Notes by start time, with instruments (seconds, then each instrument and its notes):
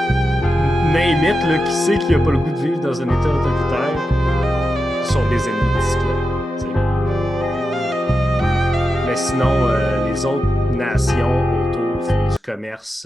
Already playing: tine electric piano F3 C4 F4 G4 G#4 A#4 D#5, erhu G5
0.10 fingered electric bass C2
0.42 fingered electric bass F1, tine electric piano F3 C4 F4 G#4 F5
0.46 erhu G#5
1.41 tine electric piano F3 C4 F4 G#4 A#4
1.50 tine electric piano C5
1.96 muted fingered electric bass stroke
2.10 fingered electric bass F1
3.07 fingered electric bass F1, tine electric piano F3 C4 G4 G#4 D#5, erhu A#4
3.44 erhu C5
3.60 tine electric piano F3 C4 G4 G#4 A#4
3.77 erhu D5
3.95 erhu C5, muted fingered electric bass stroke
4.10 fingered electric bass C2, erhu C5
4.26 tine electric piano F3 C4 G4 G#4 F5
4.43 erhu D#5
4.75 erhu D5
5.08 fingered electric bass G1, erhu C5
5.62 fingered electric bass C2
5.75 fingered electric bass F1, tine electric piano F3 C4 G4 G#4 D#5
6.61 muted fingered electric bass stroke
6.74 fingered electric bass G1, tine electric piano F3 C4 G4 G#4 C5
7.08 erhu D5
7.41 tine electric piano F3 C4 G4 G#4 D#5, erhu D#5
7.73 erhu F5
7.92 erhu D#5
8.06 fingered electric bass C2, erhu D#5
8.39 fingered electric bass F1, tine electric piano F3 C4 G4, erhu G5
8.43 tine electric piano G#4 D#5
8.73 erhu F5
8.92 tine electric piano F3 C4 G4 G#4 D#5
9.06 erhu D#5
9.29 muted fingered electric bass stroke
9.43 fingered electric bass C2
9.59 tine electric piano F3 C4 G4 G#4 D#5
10.43 fingered electric bass G1
10.95 fingered electric bass C2
11.07 fingered electric bass F1, tine electric piano F3 C4 G4 G#4 D#5
11.95 muted fingered electric bass stroke
12.08 fingered electric bass G1, tine electric piano F3 C4 G4 G#4 D#5